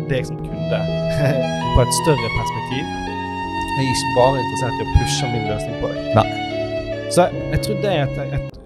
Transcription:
Already playing: grand piano E2 D#3 A#3 F#4 G#4, violin C#5
0.18 grand piano G#4
0.51 grand piano E2, violin E5
0.88 grand piano G#4
1.25 grand piano B3
1.43 violin G#5
1.61 grand piano B2, violin B5
1.98 grand piano F#4, violin A#5
2.18 violin C#6
2.35 grand piano G#4, violin B5
2.54 violin A#5
2.71 grand piano F#2, violin G#5
3.06 grand piano G#4, violin A#5
3.44 grand piano E4
3.82 grand piano C#3
4.20 grand piano F#4
4.59 grand piano G#4
4.95 grand piano D2, violin G#5
5.20 violin F#5
5.33 grand piano A4
5.45 violin E5
5.69 grand piano D4, violin D5
5.95 violin E5
6.10 grand piano A2
6.23 violin F#5
6.51 grand piano F#4, violin E5
6.92 grand piano A4, violin D5
7.32 grand piano C#2 D#4 E4 B4 C#5, violin C#5

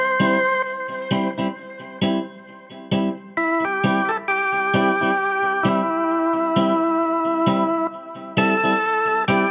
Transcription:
Already playing: tonewheel organ C5
0.20 clean electric guitar G3 C4 E4
1.11 clean electric guitar G3 C4 E4
1.38 clean electric guitar G3 C4 E4
2.02 clean electric guitar G3 C4 E4
2.92 clean electric guitar G3 C4 E4
3.37 tonewheel organ E4
3.65 tonewheel organ G4
3.84 clean electric guitar G3 C4 E4
4.09 tonewheel organ A4
4.28 tonewheel organ G4
4.74 clean electric guitar G3 C4 E4
5.01 clean electric guitar G3 C4 E4
5.63 clean electric guitar G3 C4 E4, tonewheel organ E4
6.56 clean electric guitar G3 C4 E4
7.47 clean electric guitar G3 C4 E4
8.37 clean electric guitar G3 C4 E4, tonewheel organ A4
8.63 clean electric guitar G3 C4 E4
9.28 clean electric guitar G3 C4 E4, tonewheel organ G4

